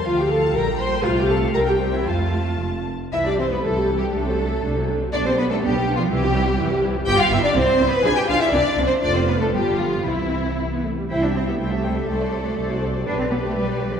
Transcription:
<<
  \new Staff \with { instrumentName = "Violin section" } { \time 2/4 \key f \major \tempo 4 = 122 f''4 g''4 | f''4 g''4 | a''4. r8 | \key c \major e''16 d''16 c''16 b'16 \tuplet 3/2 { a'4 g'8 } |
a'4. r8 | d''16 c''16 b'16 a'16 \tuplet 3/2 { g'4 f'8 } | g'4. r8 | g''16 f''16 e''16 d''16 \tuplet 3/2 { c''4 b'8 } |
gis''16 g''16 f''16 e''16 \tuplet 3/2 { d''4 c''8 } | d''16 c''16 b'16 a'16 g'8 f'8 | e'4. r8 | g''16 e''16 g''16 e''16 g''16 e''16 g''16 e''16 |
c''16 d''16 c''16 d''16 c''16 d''16 c''16 d''16 | b'16 d''16 b'16 d''16 b'16 d''16 b'16 d''16 | }
  \new Staff \with { instrumentName = "Violin section" } { \time 2/4 \key f \major f''16 g''16 a''8 bes''8 c'''8 | f''16 g''16 a''8 bes''16 g''16 c''16 e''16 | f''4 r4 | \key c \major e''16 d''16 c''16 b'16 \tuplet 3/2 { a'4 g'8 } |
a'4. r8 | d''16 c''16 b'16 a'16 \tuplet 3/2 { g'4 f'8 } | g'4. r8 | g''16 f''16 e''16 d''16 \tuplet 3/2 { c''4 b'8 } |
gis''16 g''16 f''16 e''16 \tuplet 3/2 { d''4 c''8 } | d''16 c''16 b'16 a'16 g'8 f'8 | e'4. r8 | r4 a'4~ |
a'2 | g'2 | }
  \new Staff \with { instrumentName = "Viola section" } { \time 2/4 \key f \major f'16 g'16 a'8 bes'8 c''8 | f'16 g'16 a'8 bes'16 g'16 c'16 e'16 | f'4 r4 | \key c \major <e e'>16 <g g'>16 <e e'>16 <g g'>16 <e e'>16 <g g'>16 <e e'>16 <g g'>16 |
<a d'>16 <fis c'>16 <a d'>16 <fis c'>16 <a d'>16 <fis c'>16 <a d'>16 <fis c'>16 | <b d'>16 <g b>16 <b d'>16 <g b>16 <b d'>16 <g b>16 <b d'>16 <g b>16 | <e e'>16 <g g'>16 <e e'>16 <g g'>16 <e e'>16 <g g'>16 <e e'>16 <g g'>16 | <b f'>8 <b f'>8 <c' e'>8 <c' e'>8 |
<d' f'>8 <d' f'>8 <c' e'>8 <c' e'>8 | <a f'>4 <b f'>4 | <c' e'>4 c'16 b16 a16 g16 | <e' c''>16 <g' e''>16 <e' c''>16 <g' e''>16 <e' c''>16 <g' e''>16 <e' c''>16 <g' e''>16 |
<a' d''>16 <fis' c''>16 <a' d''>16 <fis' c''>16 <a' d''>16 <fis' c''>16 <a' d''>16 <fis' c''>16 | <b' d''>16 <g' b'>16 <b' d''>16 <g' b'>16 <b' d''>16 <g' b'>16 <b' d''>16 <g' b'>16 | }
  \new Staff \with { instrumentName = "Cello section" } { \time 2/4 \key f \major f4 g4 | a4 g4 | a4. r8 | \key c \major e'16 d'16 c'16 b16 \tuplet 3/2 { a4 g8 } |
a4. r8 | d'16 c'16 b16 a16 \tuplet 3/2 { g4 f8 } | g4. r8 | g'16 f'16 e'16 d'16 \tuplet 3/2 { c'4 b8 } |
gis'16 g'16 f'16 e'16 \tuplet 3/2 { d'4 c'8 } | d'16 c'16 b16 a16 g8 f8 | e4. r8 | e'16 d'16 c'16 b16 \tuplet 3/2 { a4 g8 } |
a4. r8 | d'16 c'16 b16 a16 \tuplet 3/2 { g4 f8 } | }
  \new Staff \with { instrumentName = "Double bass section" } { \clef bass \time 2/4 \key f \major d,4 bes,,4 | c,4 c,4 | f,4 f,,4 | \key c \major c,4 c,4 |
c,4 c,4 | b,,4 b,,4 | c,4 c,4 | g,,8 g,,8 c,8 c,8 |
b,,8 b,,8 c,8 c,8 | f,,4 g,,4 | c,4. r8 | c,4 c,4 |
c,4 c,4 | b,,4 b,,4 | }
>>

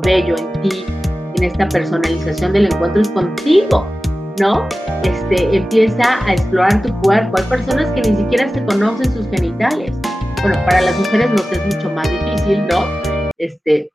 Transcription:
<<
  \new Staff \with { instrumentName = "Lead electric guitar" } { \time 4/4 \key ees \major \tempo 4 = 90 r1 | r1 | r1 | r2. r8 c''8 |
d''8 d''4. ees''4 d''4 | }
  \new Staff \with { instrumentName = "Grand piano" } { \time 4/4 \key ees \major << { r1 | r2 r8. <c'' ees''>16 <d'' f''>16 <ees'' g''>8 r16 | r1 | r2. <aes'' c'''>8 <g'' bes''>16 <d'' f''>16~ |
<d'' f''>16 r2. r8. | } \\ { <bes ees' g' d''>1 | <bes ees' g' ees''>2.~ <bes ees' g' ees''>8 <bes d' f' d''>8~ | <bes d' f' d''>2.~ <bes d' f' d''>8 <bes d' f' d''>8~ | <bes d' f' d''>2.~ <bes d' f' d''>8 r8 |
<bes ees' g' d''>4. r8 <bes ees' g' ees''>4~ <bes ees' g' ees''>16 r16 <bes ees' g' d''>8 | } >> }
  \new Staff \with { instrumentName = "Analog synth pad" } { \time 4/4 \key ees \major <bes ees' g'>1~ | <bes ees' g'>2.~ <bes ees' g'>8 f8~ | f2.~ f8 c'8~ | c'1 |
r1 | }
  \new Staff \with { instrumentName = "Fretless electric bass" } { \clef bass \time 4/4 \key ees \major ees,8 r16 ees16 r16 ees,16 ees8 r16 ees,16 ees8 ees,8 d,8 | ees,8 r16 ees16 r8 ees,8 ees8 r16 ees,16 r16 ees,16 bes,,16 a,,16 | bes,,8 r16 bes,16 r16 bes,,16 bes,8 r16 bes,,16 bes,8 bes,,8 a,,8 | bes,,8 r16 bes,16 r8 bes,,8 bes,8 r16 bes,,16 r16 bes,,16 des,16 d,16 |
ees,8 r16 ees16 r16 ees,16 ees8 r16 ees,16 ees8 ees,8 d,8 | }
  \new DrumStaff \with { instrumentName = "Drums" } \drummode { \time 4/4 <hh bd>8 hh8 <hh ss>8 <hh bd>8 <hh bd>8 hh8 <hh ss>8 hh8 | hh8 hh8 <hh ss>8 <hh bd>8 <hh bd>8 hh8 <hh ss>8 <hh bd>8 | hh8 hh8 <hh ss>8 <hh bd>8 <hh bd>8 hh8 <hh ss>8 hh8 | hh8 hh8 <hh ss>8 <hh bd>8 <hh bd>8 hh8 <hh sn>8 <hh toml>16 tomfh16 |
<cymc hh bd>8 hh8 <hh ss>16 hh16 hh8 <hh bd>8 <hh bd>8 <hh ss>8 hh8 | }
>>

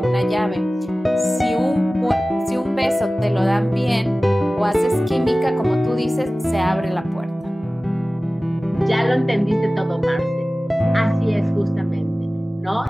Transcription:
\new Staff \with { instrumentName = "Nylon-string guitar" } { \clef bass \time 3/4 \key e \minor \tempo 4 = 85 << { <fis' b'>4. <b' dis''>8 <dis'' fis''>4 | <e'' g''>4 <b' e''>4. r8 | <g' b'>8. <f' a'>16 <d' fis'>16 <e' g'>16 <fis' a'>8 <dis' fis'>4 | <b e'>2 r4 |
g'4 a'8. b'16 c''8. e''16~ | e''2. | } \\ { b,16 <fis dis'>16 fis16 <fis dis'>8 <fis dis'>16 b16 <fis dis'>8 <fis dis'>16 fis16 <fis dis'>16 | e,16 <g e'>16 g16 <g e'>8 <g e'>16 b,16 <g e'>8 <g e'>16 g16 <g e'>16 | g,16 <f d'>16 f16 <f d'>16 a,16 <e c'>16 e16 <e c'>16 b,16 <dis a>16 dis16 <dis a>16 | e,16 <e g>16 e16 <e g>8 <e g>16 b,16 <e g>8 <e g>16 e16 <e g>16 |
<c e c'>2. | <a, e c'>2. | } >> }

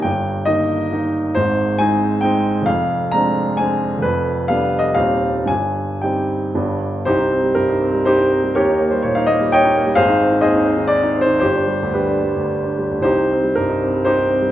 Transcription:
<<
  \new Staff \with { instrumentName = "Grand piano" } { \time 3/4 \key c \minor \tempo 4 = 123 g''4 ees''2 | c''4 aes''4 g''4 | f''4 bes''4 aes''4 | b'4 \tuplet 3/2 { f''4 ees''8 } f''4 |
aes''4 g''4. r8 | <ees' g' c''>4 bes'4 <ees' g' c''>4 | <g' bes' des''>8. c''16 des''16 f''16 ees''8 <des'' ees'' g''>4 | <aes' c'' f''>4 <aes' c'' ees''>4 \tuplet 3/2 { d''4 c''8 } |
<g' c''>4 <d' g' b'>4 r4 | <ees' g' c''>4 bes'4 <ees' g' c''>4 | }
  \new Staff \with { instrumentName = "Grand piano" } { \clef bass \time 3/4 \key c \minor <g,, g,>4 <ees bes ees'>4 <ees bes ees'>4 | <aes,, aes,>4 <aes c' ees'>4 <aes c' ees'>4 | <f,, f,>4 <aes c' d'>4 <aes c' d'>4 | <f,, f,>4 <g b d'>4 <ees,, ees, g c' ees'>4 |
<g,, g,>4 <g c' ees'>4 <g,, g, g b d'>4 | c,16 ees'16 c'16 g16 g,16 ees'16 c'16 g8 ees'16 c'16 g16 | ees,16 ees'16 bes16 g16 bes,16 ees'16 bes16 g8 ees'16 bes16 g16 | aes,,16 ees'16 c'16 ees16 ees,16 ees'16 c'16 ees8 ees'16 c'16 ees16 |
g,,16 d'16 g16 d,16 g16 d'16 g16 d,8 d'16 g16 d,16 | c,16 ees'16 c'16 g16 g,16 ees'16 c'16 g8 ees'16 c'16 g16 | }
>>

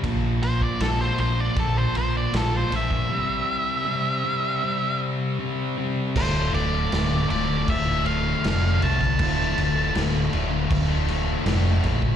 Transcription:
<<
  \new Staff \with { instrumentName = "Lead electric guitar" } { \time 4/4 \key d \minor \tempo 4 = 79 r8 c''16 d''16 a'16 c''16 c''16 d''16 a'16 c''16 c''16 d''16 a'16 c''16 e''8~ | e''2~ e''8 r4. | c''8 d''4 d''8 e''8 f''4 a''8~ | a''4 r2. | }
  \new Staff \with { instrumentName = "Distorted electric guitar" } { \clef bass \time 4/4 \key d \minor <bes, f bes>4 <bes, f bes>8 <bes, f bes>8 <bes, f bes>4 <bes, f bes>8 <bes, f bes>8 | <c g c'>4 <c g c'>8 <c g c'>8 <c g c'>4 <c g c'>8 <c g c'>8 | <d, d f'>8. <d a f'>16 <d, a, d a f'>8 <a, d a f'>8. <d a f'>16 <a, d a f'>16 <d a f'>16 <d, a, d a f'>8 <a, d a f'>8 | <d, a, d a f'>8. <d a f'>16 <d, a, d a f'>8 <a, d a f'>8. <d a f'>16 <a, d a f'>16 <d a f'>16 <d, a, d a f'>8 <a, d a f'>8 | }
  \new Staff \with { instrumentName = "Distorted electric guitar" } { \clef bass \time 4/4 \key d \minor <bes, f bes>4 <bes, f bes>8 <bes, f bes>8 <bes, f bes>4 <bes, f bes>8 <bes, f bes>8 | <c g c'>4 <c g c'>8 <c g c'>8 <c g c'>4 <c g c'>8 <c g c'>8 | r1 | r1 | }
  \new Staff \with { instrumentName = "Distorted electric guitar" } { \clef bass \time 4/4 \key d \minor r1 | r1 | <d, a, d a f'>4. <d, a, d a f'>2~ <d, a, d a f'>8 | <d, a, d a f'>4. <d, a, d a f'>2~ <d, a, d a f'>8 | }
  \new Staff \with { instrumentName = "Fingered electric bass" } { \clef bass \time 4/4 \key d \minor bes,,4 bes,,8 bes,,8 bes,,8 bes,,8 bes,,8 bes,,8 | r1 | d,,8 d,,8 d,,8 d,,8 d,,4 f,,8 c,8 | d,,8 d,,8 d,,8 d,,8 d,,4 f,,8 bes,,8 | }
  \new DrumStaff \with { instrumentName = "Drums" } \drummode { \time 4/4 <bd cymr>8 cymr16 bd16 <cymr sn>16 sn16 cymr8 <bd cymr>8 cymr8 <cymr sn>8 cymr16 bd16 | r4 r4 r4 r4 | <cymc bd>8 cymc8 <cymc sn>8 cymc8 <cymc bd>8 cymc8 <cymc sn>8 cymc16 <bd sn>16 | <cymc bd>8 cymc8 <cymc sn>8 cymc8 <cymc bd>8 <cymc sn>8 <cymc sn>8 cymc16 bd16 | }
>>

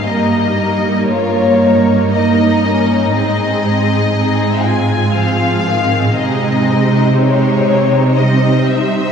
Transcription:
<<
  \new Staff \with { instrumentName = "Violin section" } { \time 3/4 \key aes \major \tempo 4 = 60 ees''4 des''4 ees''4 | ees''4. aes''8 f''4 | ees''4 des''4 ees''8 fes''8 | }
  \new Staff \with { instrumentName = "Violin section" } { \time 3/4 \key aes \major << { bes'8 bes'2~ bes'8 | aes'2. | aes'8 c''4. c''4 | } \\ { ees'4 f'8 ees'4.~ | ees'4 ees'8 f'4. | ees'4 ees'4 c'4 | } >> }
  \new Staff \with { instrumentName = "Viola section" } { \time 3/4 \key aes \major << { bes2 ees'8 des'8 | c'4 c'2~ | c'2 ees'4 | } \\ { g4 bes2 | aes4 aes4 f8 ees8 | aes2 g4 | } >> }
  \new Staff \with { instrumentName = "Cello section" } { \clef bass \time 3/4 \key aes \major g,2. | aes,2. | c2. | }
>>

